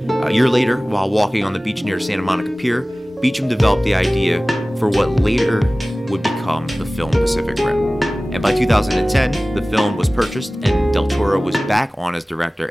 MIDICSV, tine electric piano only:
0, 0, Header, 1, 2, 480
1, 0, Start_track
1, 0, Tempo, 882353
1, 38, Time_signature, 4, 2, 24, 8
1, 6406, End_track
2, 0, Start_track
2, 0, Title_t, "Tine electric piano"
2, 0, Program_c, 0, 4
2, 0, Control_c, 0, 64, 127
2, 0, Note_on_c, 0, 72, 47
2, 2, Note_on_c, 0, 48, 60
2, 21, Note_on_c, 0, 58, 58
2, 41, Note_on_c, 0, 62, 58
2, 43, Control_c, 0, 64, 0
2, 61, Note_on_c, 0, 63, 55
2, 68, Note_off_c, 0, 72, 0
2, 81, Note_on_c, 0, 72, 72
2, 144, Control_c, 0, 64, 127
2, 960, Note_off_c, 0, 48, 0
2, 964, Note_on_c, 0, 53, 62
2, 970, Note_off_c, 0, 58, 0
2, 980, Note_off_c, 0, 62, 0
2, 984, Note_on_c, 0, 61, 58
2, 990, Note_off_c, 0, 63, 0
2, 1001, Note_off_c, 0, 72, 0
2, 1004, Control_c, 0, 64, 0
2, 1004, Note_on_c, 0, 63, 58
2, 1024, Note_on_c, 0, 68, 56
2, 1044, Note_on_c, 0, 69, 66
2, 1102, Control_c, 0, 64, 127
2, 1477, Note_off_c, 0, 69, 0
2, 1481, Note_off_c, 0, 68, 0
2, 1483, Note_on_c, 0, 69, 56
2, 1709, Note_off_c, 0, 69, 0
2, 1724, Note_on_c, 0, 73, 66
2, 1854, Note_off_c, 0, 73, 0
2, 1865, Note_on_c, 0, 75, 62
2, 1921, Note_off_c, 0, 53, 0
2, 1931, Note_off_c, 0, 61, 0
2, 1941, Note_off_c, 0, 63, 0
2, 1944, Note_on_c, 0, 46, 70
2, 1954, Note_on_c, 0, 58, 68
2, 1963, Control_c, 0, 64, 0
2, 1963, Note_on_c, 0, 61, 64
2, 1972, Note_on_c, 0, 67, 66
2, 1983, Note_on_c, 0, 72, 81
2, 2075, Control_c, 0, 64, 127
2, 2089, Note_off_c, 0, 75, 0
2, 2198, Note_off_c, 0, 46, 0
2, 2203, Note_off_c, 0, 58, 0
2, 2208, Note_off_c, 0, 61, 0
2, 2212, Note_off_c, 0, 67, 0
2, 2218, Note_off_c, 0, 72, 0
2, 2325, Note_on_c, 0, 46, 71
2, 2334, Note_on_c, 0, 58, 69
2, 2344, Note_on_c, 0, 61, 67
2, 2353, Note_on_c, 0, 67, 66
2, 2364, Note_on_c, 0, 72, 79
2, 2645, Note_off_c, 0, 46, 0
2, 2650, Note_off_c, 0, 58, 0
2, 2654, Note_off_c, 0, 61, 0
2, 2659, Note_off_c, 0, 67, 0
2, 2665, Note_off_c, 0, 72, 0
2, 2805, Note_on_c, 0, 46, 67
2, 2815, Note_on_c, 0, 58, 64
2, 2824, Note_on_c, 0, 61, 59
2, 2835, Note_on_c, 0, 67, 60
2, 2844, Note_on_c, 0, 72, 75
2, 3458, Note_off_c, 0, 46, 0
2, 3463, Note_off_c, 0, 58, 0
2, 3467, Note_off_c, 0, 61, 0
2, 3473, Note_off_c, 0, 67, 0
2, 3477, Note_off_c, 0, 72, 0
2, 3864, Note_on_c, 0, 51, 72
2, 3874, Note_on_c, 0, 58, 68
2, 3884, Note_on_c, 0, 65, 68
2, 3885, Control_c, 0, 64, 0
2, 3894, Note_on_c, 0, 66, 64
2, 3904, Note_on_c, 0, 73, 82
2, 3980, Control_c, 0, 64, 127
2, 4118, Note_off_c, 0, 51, 0
2, 4123, Note_off_c, 0, 58, 0
2, 4128, Note_off_c, 0, 65, 0
2, 4133, Note_off_c, 0, 66, 0
2, 4138, Note_off_c, 0, 73, 0
2, 4242, Note_on_c, 0, 51, 76
2, 4252, Note_on_c, 0, 58, 67
2, 4262, Note_on_c, 0, 65, 67
2, 4272, Note_on_c, 0, 66, 66
2, 4282, Note_on_c, 0, 75, 81
2, 4564, Note_off_c, 0, 51, 0
2, 4569, Note_off_c, 0, 58, 0
2, 4574, Note_off_c, 0, 65, 0
2, 4578, Note_off_c, 0, 66, 0
2, 4584, Note_off_c, 0, 75, 0
2, 4724, Note_on_c, 0, 51, 69
2, 4734, Note_on_c, 0, 58, 63
2, 4744, Note_on_c, 0, 65, 62
2, 4754, Note_on_c, 0, 66, 67
2, 4764, Note_on_c, 0, 73, 71
2, 4826, Note_on_c, 0, 56, 81
2, 4831, Note_off_c, 0, 51, 0
2, 4836, Note_off_c, 0, 58, 0
2, 4836, Note_on_c, 0, 63, 71
2, 4841, Note_off_c, 0, 65, 0
2, 4843, Control_c, 0, 64, 0
2, 4846, Note_off_c, 0, 66, 0
2, 4847, Note_on_c, 0, 54, 71
2, 4851, Note_off_c, 0, 73, 0
2, 4857, Note_on_c, 0, 70, 71
2, 4867, Note_on_c, 0, 72, 89
2, 4945, Control_c, 0, 64, 127
2, 5608, Note_off_c, 0, 56, 0
2, 5613, Note_off_c, 0, 63, 0
2, 5618, Note_off_c, 0, 54, 0
2, 5623, Note_off_c, 0, 70, 0
2, 5628, Note_off_c, 0, 72, 0
2, 5784, Note_on_c, 0, 49, 74
2, 5793, Note_on_c, 0, 61, 67
2, 5805, Control_c, 0, 64, 0
2, 5805, Note_on_c, 0, 63, 67
2, 5814, Note_on_c, 0, 65, 68
2, 5824, Note_on_c, 0, 72, 85
2, 5913, Control_c, 0, 64, 127
2, 6038, Note_off_c, 0, 49, 0
2, 6043, Note_off_c, 0, 61, 0
2, 6048, Note_off_c, 0, 63, 0
2, 6053, Note_off_c, 0, 65, 0
2, 6058, Note_off_c, 0, 72, 0
2, 6163, Note_on_c, 0, 49, 73
2, 6173, Note_on_c, 0, 61, 71
2, 6183, Note_on_c, 0, 63, 69
2, 6193, Note_on_c, 0, 65, 68
2, 6203, Note_on_c, 0, 68, 84
2, 6406, Note_off_c, 0, 49, 0
2, 6406, Note_off_c, 0, 61, 0
2, 6406, Note_off_c, 0, 63, 0
2, 6406, Note_off_c, 0, 65, 0
2, 6406, Note_off_c, 0, 68, 0
2, 6406, End_track
0, 0, End_of_file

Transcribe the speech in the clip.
A year later, while walking on the beach near Santa Monica Pier, Beecham developed the idea for what later would become the film Pacific Rim. And by 2010, the film was purchased, and Del Toro was back on as director